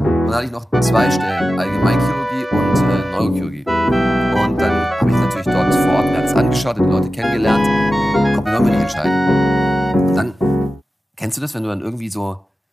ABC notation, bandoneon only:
X:1
M:4/4
L:1/16
Q:1/4=134
K:Bm
V:1 name="Bandoneon"
z6 [df] [e^g] [fa]2 [fa] [e=g] [cf] [ce] [Bd]2- | [Bd]12 z4 | [Be]2 [eg]4 [gb]2 [eg] [df]2 [ce]2 [Bd]2 [ce] | [df]8 z8 |
[^e^g]2 [gb]4 [^ac']2 [ea] [eg]2 [^df]2 [ce]2 [eg] | [f^a]8 z8 |]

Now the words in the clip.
dann hatte ich noch zwei Stellen, Allgemeinchirurgie und äh, Neurochirurgie. Und dann habe ich natürlich dort vor Ort mir alles angeschaut, die Leute kennengelernt, konnte mich noch immer nicht entscheiden. Und dann, kennst du das, wenn du dann irgendwie so